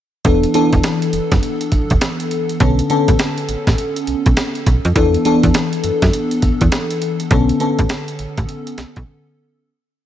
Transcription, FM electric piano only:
0.25 E3 B3 D4 A4
0.54 E3 B3 D4 A4
2.60 D3 B3 C#4 A4
2.89 D3 B3 C#4 A4
4.95 E3 B3 D4 A4
5.25 E3 B3 D4 A4
7.31 D3 B3 C#4 A4
7.60 D3 B3 C#4 A4

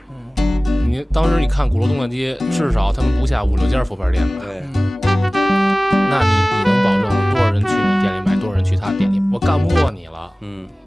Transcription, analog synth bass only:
0.37 G1
0.52 G1
0.81 D2
1.11 G1
1.70 G2
2.70 G1
3.00 B1
3.43 B1
3.73 F#1
4.03 B1
4.75 G2
5.04 G2
5.50 G3
5.93 G3
6.21 F#2
6.67 G3
7.10 G2
7.39 G2
7.84 G3
8.26 G3
8.55 F#2
9.00 G3
9.44 F#2
9.72 E2

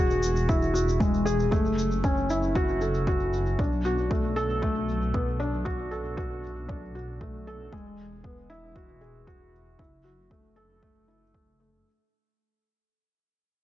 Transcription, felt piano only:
Already playing: F#4 G#4
0.49 E4
0.74 F#4
1.00 G#3
1.25 G#4
1.51 A3
2.04 C#4
2.30 E4
2.56 F#4
2.81 A4
3.08 F#4
3.59 D4
3.85 F#4
4.10 A3
4.36 A4
4.62 A3
5.14 B3
5.40 D4
5.65 F#4
5.91 A4
6.17 F#4
6.69 D4
6.95 F#4
7.21 A3
7.47 A4
7.73 G#3
8.24 B3
8.50 E4
8.76 F#4
9.01 G#4
9.27 F#4
9.79 E4
10.04 F#4
10.31 A3
10.56 A4
10.82 A3
11.08 E4
11.34 A3
11.60 A3

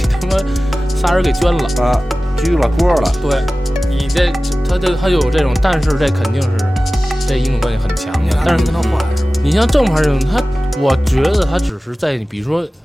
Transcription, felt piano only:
Already playing: C#4 F#4 B4
0.38 C#4
0.73 F#4
1.07 C#5
1.24 F#5
1.41 F#4
1.59 F#4
1.76 B4
2.45 C#4
2.79 F#4
3.14 F#4
3.31 F#4
3.48 B4
4.17 C#4
4.52 F#4
4.86 F#4
5.03 F#4
5.21 B4
5.90 C#4
6.24 F#4
6.59 F#5
6.76 F#5
6.93 F#4
7.10 F#4
7.28 B4
7.97 C#4
8.31 F#4
8.66 F#4
8.83 F#4
9.00 B4
9.69 C#4
10.04 F#4
10.38 F#4
10.55 F#4
10.73 B4
11.41 C#4

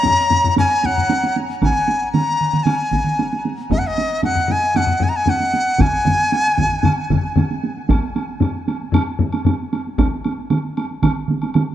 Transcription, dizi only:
Already playing: A#5
0.59 G#5
0.86 F#5
1.63 G#5
2.13 A#5
2.63 G#5
3.72 D#5
3.78 F#5
3.87 D#5
4.25 F#5
4.52 G#5
4.77 F#5
5.03 G#5
5.09 A#5
5.16 G#5
5.30 F#5
5.81 G#5

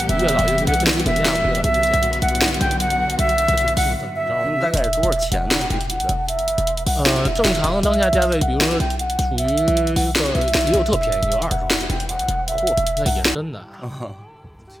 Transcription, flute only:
0.09 E5
0.67 F#5
1.06 E5
1.64 E5
2.22 F#5
2.61 G5
2.80 F#5
3.19 E5
3.77 F#5
4.16 E5
4.74 E5
5.32 F#5
5.70 G5
5.90 F#5
6.28 E5
6.87 F#5
7.25 E5
7.83 E5
8.41 F#5
8.80 G5
8.99 F#5
9.38 E5
9.96 F#5
10.35 E5
10.93 E5
11.51 F#5
11.90 G5
12.09 F#5
12.48 E5
13.06 F#5

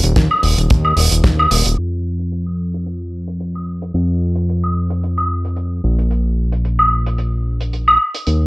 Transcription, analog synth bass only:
0.03 D#1
0.16 D#2
0.43 D#1
0.57 D#1
0.71 D#2
0.97 D#1
1.11 D#1
1.24 D#2
1.51 D#1
1.66 D#1
1.78 F2
3.94 F2
5.84 A#1
8.27 D#2

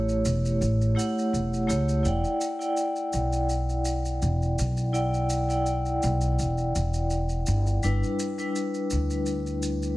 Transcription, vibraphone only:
Already playing: A3 E4 G4 C#5
0.95 A3 E4 G4 F#5
1.67 A3 E4 G4 C#5
2.03 E4 D5 F#5 G5
2.59 E4 D5 F#5 G5
4.93 E4 D5 F#5 G5
5.49 E4 D5 F#5 G5
7.83 G3 D4 E4 B4
8.38 G3 D4 E4 B4

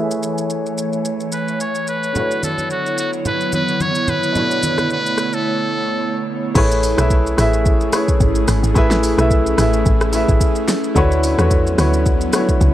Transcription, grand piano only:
Already playing: A3 E4 G#4 B4
0.00 E5
2.13 D3 A3 E4 F#4
2.18 B4 C#5
4.32 B2 A3 D4
4.37 E4 C#5
6.54 A3 E4 G#4 B4 C#5
6.97 A3 E4 G#4 B4 E5
7.37 A3 E4 G#4 B4 E5
7.92 A3 E4 G#4 B4 C#5
8.74 A3 E4 G#4 B4 E5
9.17 A3 E4 G#4 B4 E5
9.57 A3 E4 G#4 B4 E5
10.12 A3 E4 G#4 B4 E5
10.95 D3 A3 E4 F#4 B4 C#5
11.37 D3 A3 E4 F#4 B4 C#5
11.77 D3 A3 E4 F#4 B4 C#5
12.32 D3 A3 E4 F#4 B4 C#5

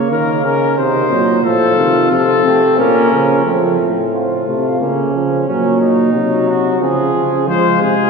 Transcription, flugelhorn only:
Already playing: A#3
0.44 C#4
0.78 D#4
1.44 F4
2.44 C4
2.78 C#4
3.46 C4
4.14 F4
4.81 C#4
5.48 C#4
5.81 D#4
6.48 F#4
6.82 G#4
7.49 F4

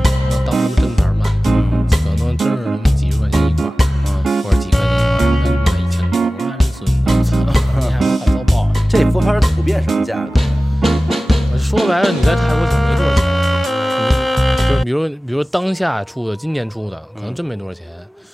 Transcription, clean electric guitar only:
0.51 G3 C4 D#4
0.78 G3 C4 D#4
1.45 G#3 C4 D#4
1.72 G#3 C4 D#4
2.40 G#3 C4 D#4
2.65 G#3 C4 D#4
3.32 G#3 C#4 F4
3.58 G#3 C#4 F4
4.25 G#3 C#4 F4
4.51 G#3 C#4 F4
5.19 A#3 C#4 F4
5.45 A#3 C#4 F4
6.12 A#3 C#4 F4
6.39 A#3 C#4 F4
7.06 G3 C4 D#4
7.32 G3 C4 D#4
8.00 G3 C4 D#4
8.26 G3 C4 D#4
8.93 G#3 C4 D#4
9.20 G#3 C4 D#4
9.88 G#3 C4 D#4
10.14 G#3 C4 D#4
10.82 G#3 C#4 F4
11.08 G#3 C#4 F4
11.76 G#3 C#4 F4
12.02 G#3 C#4 F4

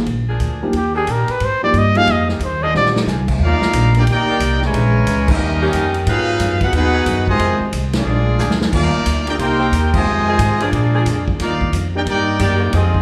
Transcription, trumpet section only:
3.44 D#4 A#4 D5 F5
3.98 D#4 A#4 D5 G5
4.10 D#4 A#4 D5 G5
4.64 E4 A#4 C#5 G#5
5.31 C#4 G4 A#4 D#5
6.07 D#4 G#4 B4 F5
6.62 D#4 G#4 B4 F#5
6.75 D#4 G#4 B4 F#5
7.28 F4 C5 D#5 G#5
7.96 A#3 F4 G#4 D5
8.74 D#4 A#4 D5 F5
9.28 D#4 A#4 D5 G5
9.40 D#4 A#4 C5 G5
9.94 F4 C5 D#5 G#5
10.62 A#3 F4 G#4 D5
11.40 D#4 A#4 D5 F5
11.95 D#4 A#4 D5 G5
12.08 D#4 A#4 D5 G5
12.41 D#4 A#4 D5 G5
12.75 C4 F4 G#4 D#5

